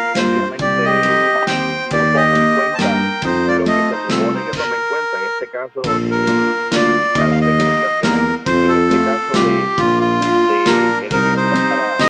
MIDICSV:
0, 0, Header, 1, 6, 480
1, 0, Start_track
1, 0, Key_signature, -2, "major"
1, 0, Tempo, 438917
1, 650, Time_signature, 3, 2, 24, 8
1, 13211, End_track
2, 0, Start_track
2, 0, Title_t, "Accordion"
2, 0, Program_c, 0, 21
2, 0, Note_on_c, 0, 77, 102
2, 191, Note_on_c, 0, 72, 93
2, 198, Note_off_c, 0, 77, 0
2, 527, Note_off_c, 0, 72, 0
2, 671, Note_on_c, 0, 74, 102
2, 928, Note_on_c, 0, 75, 106
2, 932, Note_off_c, 0, 74, 0
2, 1576, Note_off_c, 0, 75, 0
2, 1611, Note_on_c, 0, 79, 105
2, 2057, Note_off_c, 0, 79, 0
2, 2108, Note_on_c, 0, 74, 104
2, 2368, Note_off_c, 0, 74, 0
2, 2369, Note_on_c, 0, 75, 107
2, 3005, Note_on_c, 0, 81, 73
2, 3006, Note_off_c, 0, 75, 0
2, 3061, Note_off_c, 0, 81, 0
2, 3070, Note_on_c, 0, 79, 98
2, 3549, Note_off_c, 0, 79, 0
2, 3561, Note_on_c, 0, 72, 98
2, 3805, Note_on_c, 0, 74, 100
2, 3809, Note_off_c, 0, 72, 0
2, 3897, Note_off_c, 0, 74, 0
2, 4024, Note_on_c, 0, 75, 97
2, 4278, Note_off_c, 0, 75, 0
2, 4281, Note_on_c, 0, 72, 72
2, 4487, Note_on_c, 0, 69, 77
2, 4492, Note_off_c, 0, 72, 0
2, 4748, Note_off_c, 0, 69, 0
2, 4758, Note_on_c, 0, 72, 77
2, 4969, Note_off_c, 0, 72, 0
2, 4997, Note_on_c, 0, 70, 98
2, 5889, Note_off_c, 0, 70, 0
2, 6420, Note_on_c, 0, 69, 98
2, 6532, Note_off_c, 0, 69, 0
2, 6682, Note_on_c, 0, 70, 97
2, 7385, Note_off_c, 0, 70, 0
2, 7388, Note_on_c, 0, 74, 101
2, 7845, Note_on_c, 0, 75, 104
2, 7862, Note_off_c, 0, 74, 0
2, 7997, Note_on_c, 0, 77, 75
2, 8021, Note_off_c, 0, 75, 0
2, 8086, Note_off_c, 0, 77, 0
2, 8104, Note_on_c, 0, 75, 103
2, 8748, Note_off_c, 0, 75, 0
2, 8787, Note_on_c, 0, 70, 102
2, 9129, Note_off_c, 0, 70, 0
2, 9258, Note_on_c, 0, 72, 110
2, 9499, Note_on_c, 0, 69, 94
2, 9529, Note_off_c, 0, 72, 0
2, 10221, Note_on_c, 0, 67, 89
2, 10229, Note_off_c, 0, 69, 0
2, 10689, Note_on_c, 0, 65, 113
2, 10716, Note_off_c, 0, 67, 0
2, 10922, Note_off_c, 0, 65, 0
2, 10939, Note_on_c, 0, 65, 107
2, 11663, Note_on_c, 0, 70, 100
2, 11677, Note_off_c, 0, 65, 0
2, 12015, Note_off_c, 0, 70, 0
2, 12162, Note_on_c, 0, 70, 112
2, 12405, Note_off_c, 0, 70, 0
2, 12432, Note_on_c, 0, 72, 103
2, 13126, Note_on_c, 0, 75, 120
2, 13150, Note_off_c, 0, 72, 0
2, 13211, Note_off_c, 0, 75, 0
2, 13211, End_track
3, 0, Start_track
3, 0, Title_t, "Trumpet"
3, 0, Program_c, 1, 56
3, 0, Note_on_c, 1, 70, 95
3, 133, Note_off_c, 1, 70, 0
3, 165, Note_on_c, 1, 65, 67
3, 513, Note_off_c, 1, 65, 0
3, 667, Note_on_c, 1, 67, 78
3, 904, Note_off_c, 1, 67, 0
3, 935, Note_on_c, 1, 67, 92
3, 1580, Note_off_c, 1, 67, 0
3, 1614, Note_on_c, 1, 72, 74
3, 2059, Note_off_c, 1, 72, 0
3, 2097, Note_on_c, 1, 67, 86
3, 2337, Note_off_c, 1, 67, 0
3, 2360, Note_on_c, 1, 67, 88
3, 2939, Note_off_c, 1, 67, 0
3, 2976, Note_on_c, 1, 72, 60
3, 3041, Note_off_c, 1, 72, 0
3, 3049, Note_on_c, 1, 70, 81
3, 3491, Note_off_c, 1, 70, 0
3, 3535, Note_on_c, 1, 63, 89
3, 3771, Note_off_c, 1, 63, 0
3, 3805, Note_on_c, 1, 65, 72
3, 3897, Note_off_c, 1, 65, 0
3, 4025, Note_on_c, 1, 69, 75
3, 4254, Note_off_c, 1, 69, 0
3, 4289, Note_on_c, 1, 63, 82
3, 4476, Note_off_c, 1, 63, 0
3, 4502, Note_on_c, 1, 60, 68
3, 4731, Note_off_c, 1, 60, 0
3, 4749, Note_on_c, 1, 63, 67
3, 4944, Note_off_c, 1, 63, 0
3, 11667, Note_on_c, 1, 62, 74
3, 12017, Note_off_c, 1, 62, 0
3, 12159, Note_on_c, 1, 63, 87
3, 12403, Note_off_c, 1, 63, 0
3, 12415, Note_on_c, 1, 63, 97
3, 13076, Note_off_c, 1, 63, 0
3, 13132, Note_on_c, 1, 67, 75
3, 13211, Note_off_c, 1, 67, 0
3, 13211, End_track
4, 0, Start_track
4, 0, Title_t, "Steel-string acoustic guitar"
4, 0, Program_c, 2, 25
4, 175, Note_on_c, 2, 58, 55
4, 184, Note_on_c, 2, 62, 45
4, 184, Note_on_c, 2, 65, 63
4, 408, Note_off_c, 2, 58, 0
4, 412, Note_off_c, 2, 65, 0
4, 413, Note_off_c, 2, 62, 0
4, 1133, Note_on_c, 2, 60, 54
4, 1140, Note_on_c, 2, 63, 51
4, 1146, Note_on_c, 2, 67, 55
4, 1369, Note_off_c, 2, 60, 0
4, 1371, Note_off_c, 2, 63, 0
4, 1376, Note_off_c, 2, 67, 0
4, 1613, Note_on_c, 2, 60, 66
4, 1620, Note_on_c, 2, 63, 51
4, 1621, Note_on_c, 2, 67, 63
4, 1848, Note_off_c, 2, 60, 0
4, 1851, Note_off_c, 2, 63, 0
4, 1852, Note_off_c, 2, 67, 0
4, 2573, Note_on_c, 2, 58, 59
4, 2574, Note_on_c, 2, 63, 50
4, 2582, Note_on_c, 2, 67, 60
4, 2806, Note_off_c, 2, 58, 0
4, 2806, Note_off_c, 2, 63, 0
4, 2810, Note_off_c, 2, 67, 0
4, 3043, Note_on_c, 2, 58, 63
4, 3050, Note_on_c, 2, 63, 53
4, 3054, Note_on_c, 2, 67, 60
4, 3280, Note_off_c, 2, 58, 0
4, 3284, Note_off_c, 2, 63, 0
4, 3284, Note_off_c, 2, 67, 0
4, 3998, Note_on_c, 2, 57, 67
4, 4004, Note_on_c, 2, 60, 59
4, 4011, Note_on_c, 2, 65, 63
4, 4232, Note_off_c, 2, 57, 0
4, 4235, Note_off_c, 2, 60, 0
4, 4238, Note_off_c, 2, 65, 0
4, 4465, Note_on_c, 2, 57, 58
4, 4474, Note_on_c, 2, 60, 63
4, 4478, Note_on_c, 2, 65, 67
4, 4704, Note_off_c, 2, 57, 0
4, 4708, Note_off_c, 2, 60, 0
4, 4709, Note_off_c, 2, 65, 0
4, 6858, Note_on_c, 2, 58, 69
4, 6868, Note_on_c, 2, 62, 59
4, 6870, Note_on_c, 2, 65, 59
4, 7100, Note_off_c, 2, 58, 0
4, 7104, Note_off_c, 2, 65, 0
4, 7106, Note_off_c, 2, 62, 0
4, 7347, Note_on_c, 2, 58, 57
4, 7348, Note_on_c, 2, 62, 63
4, 7356, Note_on_c, 2, 65, 70
4, 7584, Note_off_c, 2, 58, 0
4, 7584, Note_off_c, 2, 62, 0
4, 7588, Note_off_c, 2, 65, 0
4, 8296, Note_on_c, 2, 58, 62
4, 8302, Note_on_c, 2, 63, 58
4, 8302, Note_on_c, 2, 67, 75
4, 8536, Note_off_c, 2, 58, 0
4, 8538, Note_off_c, 2, 63, 0
4, 8539, Note_off_c, 2, 67, 0
4, 8783, Note_on_c, 2, 58, 65
4, 8789, Note_on_c, 2, 63, 66
4, 8794, Note_on_c, 2, 67, 71
4, 9018, Note_off_c, 2, 58, 0
4, 9021, Note_off_c, 2, 63, 0
4, 9024, Note_off_c, 2, 67, 0
4, 9728, Note_on_c, 2, 57, 61
4, 9738, Note_on_c, 2, 60, 62
4, 9742, Note_on_c, 2, 65, 70
4, 9969, Note_off_c, 2, 57, 0
4, 9974, Note_off_c, 2, 60, 0
4, 9976, Note_off_c, 2, 65, 0
4, 10206, Note_on_c, 2, 57, 70
4, 10215, Note_on_c, 2, 60, 57
4, 10221, Note_on_c, 2, 65, 78
4, 10449, Note_off_c, 2, 57, 0
4, 10454, Note_off_c, 2, 60, 0
4, 10456, Note_off_c, 2, 65, 0
4, 11155, Note_on_c, 2, 58, 61
4, 11161, Note_on_c, 2, 62, 64
4, 11170, Note_on_c, 2, 65, 66
4, 11406, Note_off_c, 2, 58, 0
4, 11410, Note_off_c, 2, 62, 0
4, 11412, Note_off_c, 2, 65, 0
4, 11658, Note_on_c, 2, 58, 63
4, 11664, Note_on_c, 2, 65, 64
4, 11665, Note_on_c, 2, 62, 58
4, 11901, Note_off_c, 2, 58, 0
4, 11904, Note_off_c, 2, 65, 0
4, 11905, Note_off_c, 2, 62, 0
4, 12617, Note_on_c, 2, 60, 71
4, 12622, Note_on_c, 2, 67, 63
4, 12623, Note_on_c, 2, 63, 59
4, 12866, Note_off_c, 2, 60, 0
4, 12866, Note_off_c, 2, 67, 0
4, 12867, Note_off_c, 2, 63, 0
4, 13113, Note_on_c, 2, 60, 68
4, 13114, Note_on_c, 2, 63, 61
4, 13117, Note_on_c, 2, 67, 76
4, 13211, Note_off_c, 2, 60, 0
4, 13211, Note_off_c, 2, 63, 0
4, 13211, Note_off_c, 2, 67, 0
4, 13211, End_track
5, 0, Start_track
5, 0, Title_t, "Tuba"
5, 0, Program_c, 3, 58
5, 177, Note_on_c, 3, 43, 71
5, 488, Note_off_c, 3, 43, 0
5, 653, Note_on_c, 3, 36, 91
5, 1278, Note_off_c, 3, 36, 0
5, 1614, Note_on_c, 3, 39, 74
5, 1924, Note_off_c, 3, 39, 0
5, 2097, Note_on_c, 3, 39, 103
5, 2717, Note_off_c, 3, 39, 0
5, 3053, Note_on_c, 3, 43, 88
5, 3361, Note_off_c, 3, 43, 0
5, 3529, Note_on_c, 3, 41, 105
5, 4145, Note_off_c, 3, 41, 0
5, 4493, Note_on_c, 3, 36, 77
5, 4797, Note_off_c, 3, 36, 0
5, 6390, Note_on_c, 3, 34, 101
5, 7014, Note_off_c, 3, 34, 0
5, 7342, Note_on_c, 3, 38, 87
5, 7656, Note_off_c, 3, 38, 0
5, 7822, Note_on_c, 3, 39, 115
5, 8445, Note_off_c, 3, 39, 0
5, 8777, Note_on_c, 3, 40, 84
5, 9090, Note_off_c, 3, 40, 0
5, 9260, Note_on_c, 3, 41, 118
5, 9883, Note_off_c, 3, 41, 0
5, 10216, Note_on_c, 3, 36, 92
5, 10530, Note_off_c, 3, 36, 0
5, 10698, Note_on_c, 3, 34, 112
5, 11328, Note_off_c, 3, 34, 0
5, 11654, Note_on_c, 3, 34, 83
5, 11975, Note_off_c, 3, 34, 0
5, 12144, Note_on_c, 3, 36, 100
5, 12777, Note_off_c, 3, 36, 0
5, 13119, Note_on_c, 3, 38, 96
5, 13211, Note_off_c, 3, 38, 0
5, 13211, End_track
6, 0, Start_track
6, 0, Title_t, "Drums"
6, 164, Note_on_c, 9, 38, 58
6, 164, Note_on_c, 9, 51, 48
6, 274, Note_off_c, 9, 38, 0
6, 274, Note_off_c, 9, 51, 0
6, 643, Note_on_c, 9, 51, 36
6, 649, Note_on_c, 9, 36, 71
6, 753, Note_off_c, 9, 51, 0
6, 759, Note_off_c, 9, 36, 0
6, 1127, Note_on_c, 9, 51, 42
6, 1236, Note_off_c, 9, 51, 0
6, 1607, Note_on_c, 9, 38, 60
6, 1607, Note_on_c, 9, 51, 45
6, 1717, Note_off_c, 9, 38, 0
6, 1717, Note_off_c, 9, 51, 0
6, 2084, Note_on_c, 9, 51, 46
6, 2091, Note_on_c, 9, 36, 73
6, 2193, Note_off_c, 9, 51, 0
6, 2200, Note_off_c, 9, 36, 0
6, 2571, Note_on_c, 9, 51, 38
6, 2681, Note_off_c, 9, 51, 0
6, 3047, Note_on_c, 9, 38, 62
6, 3047, Note_on_c, 9, 51, 46
6, 3157, Note_off_c, 9, 38, 0
6, 3157, Note_off_c, 9, 51, 0
6, 3519, Note_on_c, 9, 51, 47
6, 3526, Note_on_c, 9, 36, 78
6, 3628, Note_off_c, 9, 51, 0
6, 3635, Note_off_c, 9, 36, 0
6, 4003, Note_on_c, 9, 51, 41
6, 4113, Note_off_c, 9, 51, 0
6, 4477, Note_on_c, 9, 38, 61
6, 4477, Note_on_c, 9, 51, 42
6, 4587, Note_off_c, 9, 38, 0
6, 4587, Note_off_c, 9, 51, 0
6, 4955, Note_on_c, 9, 36, 70
6, 4956, Note_on_c, 9, 49, 70
6, 5064, Note_off_c, 9, 36, 0
6, 5065, Note_off_c, 9, 49, 0
6, 6385, Note_on_c, 9, 51, 51
6, 6386, Note_on_c, 9, 36, 76
6, 6494, Note_off_c, 9, 51, 0
6, 6495, Note_off_c, 9, 36, 0
6, 6858, Note_on_c, 9, 51, 44
6, 6967, Note_off_c, 9, 51, 0
6, 7344, Note_on_c, 9, 38, 71
6, 7344, Note_on_c, 9, 51, 57
6, 7454, Note_off_c, 9, 38, 0
6, 7454, Note_off_c, 9, 51, 0
6, 7823, Note_on_c, 9, 36, 94
6, 7824, Note_on_c, 9, 51, 51
6, 7932, Note_off_c, 9, 36, 0
6, 7933, Note_off_c, 9, 51, 0
6, 8307, Note_on_c, 9, 51, 51
6, 8416, Note_off_c, 9, 51, 0
6, 8782, Note_on_c, 9, 38, 64
6, 8782, Note_on_c, 9, 51, 43
6, 8891, Note_off_c, 9, 38, 0
6, 8891, Note_off_c, 9, 51, 0
6, 9256, Note_on_c, 9, 36, 83
6, 9257, Note_on_c, 9, 51, 51
6, 9365, Note_off_c, 9, 36, 0
6, 9366, Note_off_c, 9, 51, 0
6, 9743, Note_on_c, 9, 51, 45
6, 9852, Note_off_c, 9, 51, 0
6, 10211, Note_on_c, 9, 38, 69
6, 10211, Note_on_c, 9, 51, 49
6, 10321, Note_off_c, 9, 38, 0
6, 10321, Note_off_c, 9, 51, 0
6, 10694, Note_on_c, 9, 36, 93
6, 10697, Note_on_c, 9, 51, 50
6, 10804, Note_off_c, 9, 36, 0
6, 10806, Note_off_c, 9, 51, 0
6, 11177, Note_on_c, 9, 51, 54
6, 11286, Note_off_c, 9, 51, 0
6, 11654, Note_on_c, 9, 38, 70
6, 11654, Note_on_c, 9, 51, 51
6, 11764, Note_off_c, 9, 38, 0
6, 11764, Note_off_c, 9, 51, 0
6, 12146, Note_on_c, 9, 51, 50
6, 12148, Note_on_c, 9, 36, 87
6, 12255, Note_off_c, 9, 51, 0
6, 12258, Note_off_c, 9, 36, 0
6, 12636, Note_on_c, 9, 51, 43
6, 12745, Note_off_c, 9, 51, 0
6, 13115, Note_on_c, 9, 38, 63
6, 13115, Note_on_c, 9, 51, 46
6, 13211, Note_off_c, 9, 38, 0
6, 13211, Note_off_c, 9, 51, 0
6, 13211, End_track
0, 0, End_of_file